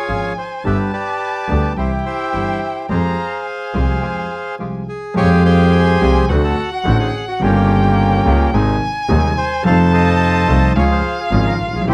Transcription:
Already playing: F4 G#4 C#5 G#5
0.08 G#1 G#2 F3 G#3 C#4 F4 G#4
0.38 C5
0.64 G1 G2 D3 G3 B3 D4 G4 B4 E5 A5
0.93 G4 B4 D5
1.48 D2 D3 G3 B3 D4 G4
1.76 C2 C3 E3 G3 C4 E4 G4 C5 G5
2.06 G4 C5 E5
2.33 G1 G2 E3 G3 C4 E4 G4
2.63 E5
2.89 F2 F3 G#3 C4 F4 G4 G#4 C5 F5 A#5
3.45 G#5
3.73 C2 C3 F3 G#3 C4 F4 G4
4.01 F2 F3 G#3 C4 F4 G4
4.59 C2 C3 F3 G#3 C4 F4 G4
4.89 G#4
5.14 F2 F3 G#3 C4 F4 G4 G#4 C#5 F5 G5
5.45 G4 G#4 C5
5.73 G#5
6.00 C2 C3 F3 G#3 C4 F4 G4
6.28 D2 D3 A3 C4 D4 F#4 B4 F#5
6.44 A4
6.72 F#4
6.84 A1 A2 D3 A3 C4 D4 F#4
7.00 G#4
7.28 F#4
7.40 G1 G2 C#3 G3 A#3 C#4 F4 G4 G5
7.44 F4
8.25 C#2 C#3 G3 A#3 F4 G4
8.53 G#1 G#2 C3 D#3 G#3 C4 D#4 G#4 G#5
9.09 D#1 D#2 C3 D#3 G#3 C4 D#4 G#4
9.38 C5
9.63 F2 C3 F3 A3 D#4 F4 A4 C5 F5 A5
9.67 D#4
9.94 A4 C5 D#5
10.48 C2 C3 F3 A3 D#4 F4 A4
10.76 C#2 C#3 F3 G#3 C#4 F4 G#4 C#5 F5
10.92 C5
11.20 G#4
11.31 G#1 G#2 C#3 F3 G#3 C#4 F4 G#4
11.47 A#4
11.59 A#1
11.67 A1
11.73 A#1 G#4
11.81 B1
11.85 C2 C3 E3 G3 C4 E4 G4 G5
11.89 E4 G4 C5

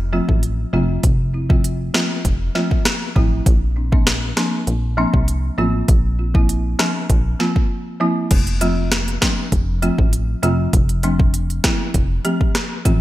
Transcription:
Already playing: F1
0.13 F3 A3 C4 F4
0.29 A1, kick
0.43 closed hi-hat
0.73 F1 F3 A3 C4 F4
1.03 F1, kick, closed hi-hat
1.34 C4 E4
1.50 F3 A3 C4 F4, kick
1.64 closed hi-hat
1.94 F3 A3 C4 F4, cross-stick, snare
2.25 F1, kick, closed hi-hat
2.55 F3 A3 C4 F4, snare
2.71 kick
2.85 cross-stick, snare, closed hi-hat
3.16 A1 F3 A3 C4 E4, kick
3.46 A#1, kick, closed hi-hat
3.76 C4 D4
3.92 F3 A#3 C4 D4, kick
4.07 cross-stick, snare, closed hi-hat
4.37 F3 A#3 C4 D4, cross-stick, snare
4.67 A#1, closed hi-hat
4.97 F3 A#3 C4 D4
5.14 C2, kick
5.28 closed hi-hat
5.58 A1 F3 A#3 C4 F4
5.88 A#1, kick, closed hi-hat
6.18 C4 F4
6.34 F3 A#3 C4 E4, kick
6.49 closed hi-hat
6.79 F3 A#3 C4 D4, cross-stick, snare
7.10 A#1, kick, closed hi-hat
7.40 F3 A#3 C4 F4, snare
7.56 kick
8.00 F3 A#3 C4 E4
8.31 F1, kick, closed hi-hat, crash
8.47 closed hi-hat
8.61 F3 A3 C4 F4, closed hi-hat
8.92 cross-stick, snare, closed hi-hat
9.08 closed hi-hat
9.22 F3 A3 C4 D4, kick, cross-stick, snare, closed hi-hat
9.52 F1, kick, closed hi-hat
9.82 F3 A3 C4 F4, closed hi-hat
9.98 A1, kick
10.13 closed hi-hat
10.43 F1 F3 A3 C4 F4, closed hi-hat
10.73 F1, kick, closed hi-hat
10.89 closed hi-hat
11.03 F3 A3 C4 D4, closed hi-hat
11.20 kick
11.34 closed hi-hat
11.50 closed hi-hat
11.64 F3 A3 C4 E4, kick, cross-stick, snare, closed hi-hat
11.94 F1, kick, closed hi-hat
12.24 F3 A3 C4 G4, closed hi-hat
12.41 kick
12.55 cross-stick, snare, closed hi-hat
12.85 A1 F3 A3 C4 F4, kick, closed hi-hat

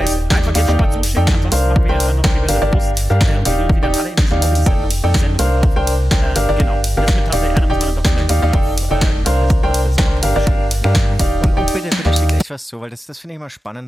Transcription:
Already playing: D#1 D#4 G4 D5 G5
0.07 open hi-hat
0.30 D#2 D#4 G4 D5 G5, kick, snare
0.43 snare
0.55 D#2 D#4 G4 D5 F5, open hi-hat
0.68 D#2 D#4 G4 D5 F5
0.79 F1 D#4 A4 D5 G5, kick
1.03 open hi-hat
1.16 F2 D#4 A4 D5 G5
1.27 kick, snare
1.52 C2 D4 A#4 C5 F5, open hi-hat
1.76 kick
1.89 C2 D4 A#4 C5 G5
2.00 open hi-hat
2.24 C2 D4 A#4 C5 G5, kick, snare
2.48 G1 D4 G4 A#4 F5, open hi-hat
2.62 G1 D4 G4 A#4 D5
2.73 G1 D4 G4 A#4 F5, kick
2.97 open hi-hat
3.10 G2 D4 G4 A#4 F5
3.21 kick, snare
3.45 D#1 D#4 G4 D5 F5, open hi-hat
3.70 kick
3.83 D#1 D#4 G4 D5 G5
3.94 open hi-hat
4.17 kick, snare
4.31 D#2 D#4 G4 D5 F5, snare
4.42 open hi-hat
4.55 open hi-hat
4.66 F1 D#4 A4 D5 G5, kick, ride
4.91 open hi-hat, ride
5.04 F2 D#4 A4 D5 G5
5.14 kick, snare, ride
5.39 C2 D4 A#4 C5 F5, open hi-hat, ride
5.63 kick, ride
5.76 C2 D4 A#4 C5 G5
5.87 open hi-hat, ride
6.11 C2 D4 A#4 C5 G5, kick, snare, ride
6.36 G1 D4 G4 A#4 F5, open hi-hat, ride
6.49 G1 D4 G4 A#4 D5
6.60 G1 D4 G4 A#4 F5, kick, ride
6.84 open hi-hat, ride
6.97 G1 D4 G4 A#4 F5
7.08 kick, snare, ride
7.32 D#1 D#4 G4 D5 F5, open hi-hat, ride
7.57 kick, ride
7.70 D#1 D#4 G4 D5 G5
7.81 open hi-hat, ride
8.05 D#2 D#4 G4 D5 G5, kick, snare, ride
8.18 snare
8.29 D#2 D#4 G4 D5 F5, open hi-hat, ride
8.42 D#2 D#4 G4 D5 F5
8.53 F1 D#4 A4 D5 G5, kick, ride
8.78 open hi-hat, ride
8.91 F1 D#4 A4 D5 G5
9.01 kick, snare, ride
9.26 C2 D4 A#4 C5 F5, open hi-hat, ride
9.50 kick, ride
9.63 C2 D4 A#4 C5 G5
9.74 open hi-hat, ride
9.98 C2 D4 A#4 C5 G5, kick, snare, ride
10.23 G1 D4 G4 A#4 F5, open hi-hat, ride
10.36 G1 D4 G4 A#4 D5
10.47 G1 D4 G4 A#4 F5, kick, ride
10.71 open hi-hat, ride
10.84 G2 D4 G4 A#4 F5, finger snap
10.95 kick, snare, ride
11.19 D#1 D#4 G4 D5 F5, kick, open hi-hat, ride
11.44 kick, ride
11.57 D#1 D#4 G4 D5 G5
11.68 open hi-hat, ride
11.92 snare, ride
12.05 D#2 D#4 G4 D5 F5, snare
12.16 open hi-hat, ride
12.29 finger snap, open hi-hat

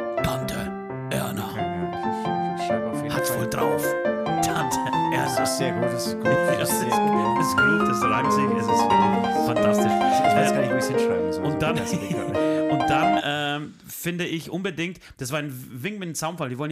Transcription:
Already playing: F4 D5
0.17 C3 E5
0.42 G3
0.66 G4
0.90 C3
1.13 G3
1.37 G4
1.59 F3 F5
1.82 F4
1.93 G5
2.03 A3 A5
2.25 F3 G5
2.49 F4
2.59 F5
2.70 A3 D5
2.93 D3
3.16 F4 C5
3.40 A3
3.61 D3 A#4
3.71 D5
3.83 F4 C5
4.05 A3 D5
4.26 E3 G5
4.38 F5
4.49 G4 G5
4.61 A5
4.71 C4 A#5
4.93 E3 A5
5.05 A#5
5.16 G4 A5
5.27 G5
5.37 C4 E5
5.60 F3
5.82 F4 D5
6.05 A3
6.25 F3 C5
6.48 F4 D5
6.69 A3 A5
6.92 G#3 G#5
7.13 F4 C6
7.25 A#5
7.36 C4 C6
7.58 G#3 F6
7.80 F4 D#6
8.02 C4 D6
8.13 A#5
8.24 G#3 C6
8.47 A#3
8.68 A#3 D4 A#5
8.79 G#5
8.90 G3 A#5
9.02 G#5
9.13 A#3 F5
9.24 G5
9.35 A#3 D#4
9.56 G#3 D#5
9.78 F4 G5
9.91 F5
10.01 C4 G5
10.12 D#5
10.24 G#3 F5
10.46 F4 D#5
10.59 D5
10.70 C4 C5
10.82 G#4
10.94 A#3 A#4
11.19 D#4
11.42 D#4 G4
11.66 A#3
11.89 D4
12.13 D4 F4
12.35 D#3 A#4 D#5
12.58 D#4
12.69 F5
12.80 D#3 G5
12.91 D#5
13.03 D#4 F5
13.13 G5

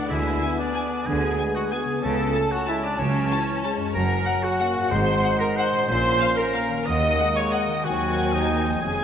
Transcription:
Already playing: D3 B3 D4 B4
0.01 E4
0.05 G#4
0.10 D2 D3 G#3 B3 E4 E5 G#5
0.42 B3 G#5
0.59 D4 D5
0.75 B3 G#5
1.06 D2 D3 G#4 G#5
1.38 G#3 G#5
1.55 F#4 F#5
1.71 B3 G#4 G#5
1.85 C#3
1.89 C#4
1.94 E4
1.98 A4
2.02 C#2 C#3 C#4 A4 A5
2.34 A3 A5
2.51 F#4 F#5
2.67 G#3 E4 E5 A5
2.83 D4 D5
2.98 C#2 C#3 F#3 C#4 C#5
3.30 E3 A5
3.63 G#3 A5
3.77 F#2
3.81 C#4
3.86 F#4
3.90 A#4
3.94 F#1 F#2 F#3 C#4 A#4 F#5 A#5
4.26 F#5
4.43 F#4 F#5
4.59 A#3 F#5
4.74 G#2
4.78 C4
4.83 F#4
4.87 G#3 D#5 C6
4.91 G#1 G#2 D#4 C5 C6
5.24 F#5
5.39 A#4 A#5
5.57 C5 F#5 C6
5.71 A#2
5.75 C#4
5.80 F4
5.84 F3 A#4
5.89 A#1 A#2 C#4 C5 F5 C6
6.21 F3 F5
6.38 A#4 A#5
6.53 A#3 F5
6.69 D#3
6.73 A#3
6.78 F#4
6.82 A#4 D#6
6.86 D#2 A#3 D#5 F#5 D#6
7.19 G#3 F#5
7.36 C#5 C#6
7.52 D#5 F#5 D#6
7.67 D#3
7.72 G#3
7.76 G#4
7.81 C5 F#5 G#5
7.85 D#2 F#3 C4 F#4 F#5 G#5
8.33 D#4 D#5
8.51 A#3
8.64 F3
8.69 G#3
8.73 G#4
8.78 C#5
8.82 F1 F2 G#3 C#4 G#4 G#5

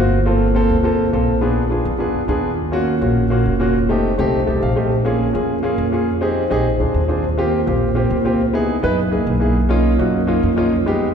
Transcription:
Already playing: G1 A#3 C4 F4 F#4
0.25 A#3 C4 F4 A4
0.55 A#3 C4 F4 A4
0.70 D2
0.83 A#3 C4 F4 A4
1.13 A#1 A#3 C4 F4 A4
1.41 B3 D4 F4 G#4
1.70 B3 D4 F4 G#4
1.85 F2
1.98 B3 D4 F4 G#4
2.14 F2
2.28 D#2 B3 D4 F4 G#4
2.72 A#3 C#4 F4 F#4
3.01 A#1 A#3 C#4 F4 F#4
3.30 A#3 C#4 F4 F#4
3.45 F1
3.60 A#3 C#4 F4 F#4
3.89 A3 C4 D#4 G4
4.18 C2 A3 C4 D#4 G4
4.46 C2 A3 C4 D#4 G4 A5
4.62 A#1 F5
4.76 A3 C4 D#4 G4 D#5
5.05 A#3 C#4 F4 G#4
5.33 F2 A#3 C#4 F4 G#4
5.63 A#3 C#4 F4 G#4
5.78 F2
5.92 A#3 C#4 F4 G#4
6.21 C4 D#4 G4 G#4
6.50 A#1 C4 D#4 G4 G#4
6.79 D2 C4 D4 F4 G#4
6.94 D#2
7.08 C4 D4 F4 G#4
7.38 A#3 C4 F4 G4
7.66 A#1 A#3 C4 F4 G4
7.95 A#3 C4 F4 G4
8.10 C#2
8.25 A#3 C4 F4 G4
8.53 B3 D#4 E4 G#4
8.82 F#2 B3 D#4 E4 B4
9.11 C#2 A#3 D#4 E4 G#4
9.27 B1
9.40 A#3 D#4 E4 G#4
9.69 A#3 C#4 D#4 F4
9.98 F#2 A#3 C#4 D#4 F#4
10.27 A#3 C#4 D#4 F4
10.43 F2
10.56 A#3 C#4 D#4 F4
10.86 G#3 B3 D#4 G4

